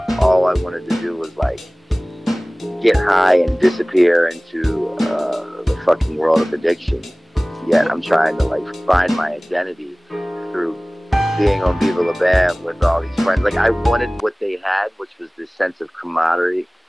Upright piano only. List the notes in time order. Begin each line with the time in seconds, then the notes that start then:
0.22 G4
0.56 A4
2.95 G#4
3.29 C5
11.13 G5
11.47 A5
13.85 G#5